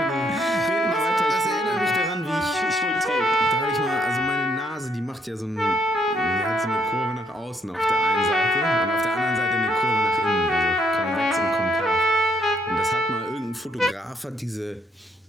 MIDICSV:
0, 0, Header, 1, 2, 480
1, 0, Start_track
1, 0, Key_signature, 3, "major"
1, 0, Tempo, 551978
1, 550, Time_signature, 2, 2, 24, 8
1, 4863, Tempo, 547445
1, 12167, End_track
2, 0, Start_track
2, 0, Title_t, "Trumpet"
2, 0, Program_c, 0, 56
2, 0, Note_on_c, 0, 64, 61
2, 82, Note_on_c, 0, 61, 68
2, 95, Note_off_c, 0, 64, 0
2, 332, Note_on_c, 0, 64, 65
2, 345, Note_off_c, 0, 61, 0
2, 812, Note_on_c, 0, 69, 72
2, 825, Note_off_c, 0, 64, 0
2, 1310, Note_on_c, 0, 68, 59
2, 1323, Note_off_c, 0, 69, 0
2, 1538, Note_on_c, 0, 66, 70
2, 1551, Note_off_c, 0, 68, 0
2, 1775, Note_off_c, 0, 66, 0
2, 1972, Note_on_c, 0, 62, 67
2, 2200, Note_off_c, 0, 62, 0
2, 2205, Note_on_c, 0, 66, 69
2, 2661, Note_on_c, 0, 71, 77
2, 2674, Note_off_c, 0, 66, 0
2, 2781, Note_on_c, 0, 69, 93
2, 2794, Note_off_c, 0, 71, 0
2, 3138, Note_off_c, 0, 69, 0
2, 3144, Note_on_c, 0, 68, 66
2, 3363, Note_on_c, 0, 66, 69
2, 3376, Note_off_c, 0, 68, 0
2, 4126, Note_off_c, 0, 66, 0
2, 4851, Note_on_c, 0, 69, 77
2, 5177, Note_on_c, 0, 68, 70
2, 5190, Note_off_c, 0, 69, 0
2, 5339, Note_off_c, 0, 68, 0
2, 5350, Note_on_c, 0, 66, 63
2, 5603, Note_on_c, 0, 64, 64
2, 5617, Note_off_c, 0, 66, 0
2, 5800, Note_off_c, 0, 64, 0
2, 5805, Note_on_c, 0, 69, 60
2, 6150, Note_off_c, 0, 69, 0
2, 6778, Note_on_c, 0, 69, 80
2, 7103, Note_on_c, 0, 68, 77
2, 7116, Note_off_c, 0, 69, 0
2, 7259, Note_on_c, 0, 66, 76
2, 7272, Note_off_c, 0, 68, 0
2, 7520, Note_on_c, 0, 64, 73
2, 7533, Note_off_c, 0, 66, 0
2, 7728, Note_off_c, 0, 64, 0
2, 7733, Note_on_c, 0, 64, 66
2, 7975, Note_off_c, 0, 64, 0
2, 7992, Note_on_c, 0, 66, 67
2, 8450, Note_on_c, 0, 69, 85
2, 8464, Note_off_c, 0, 66, 0
2, 8927, Note_off_c, 0, 69, 0
2, 8933, Note_on_c, 0, 68, 77
2, 9157, Note_on_c, 0, 66, 76
2, 9170, Note_off_c, 0, 68, 0
2, 9414, Note_on_c, 0, 64, 67
2, 9427, Note_off_c, 0, 66, 0
2, 9638, Note_on_c, 0, 61, 62
2, 9651, Note_off_c, 0, 64, 0
2, 9713, Note_on_c, 0, 62, 46
2, 9726, Note_off_c, 0, 61, 0
2, 9737, Note_on_c, 0, 61, 79
2, 9750, Note_off_c, 0, 62, 0
2, 9882, Note_on_c, 0, 64, 66
2, 9895, Note_off_c, 0, 61, 0
2, 10309, Note_on_c, 0, 71, 63
2, 10322, Note_off_c, 0, 64, 0
2, 10354, Note_on_c, 0, 69, 88
2, 10367, Note_off_c, 0, 71, 0
2, 10838, Note_off_c, 0, 69, 0
2, 10844, Note_on_c, 0, 68, 65
2, 10951, Note_off_c, 0, 68, 0
2, 11078, Note_on_c, 0, 69, 84
2, 11533, Note_off_c, 0, 69, 0
2, 12058, Note_on_c, 0, 71, 95
2, 12129, Note_on_c, 0, 73, 74
2, 12142, Note_off_c, 0, 71, 0
2, 12167, Note_off_c, 0, 73, 0
2, 12167, End_track
0, 0, End_of_file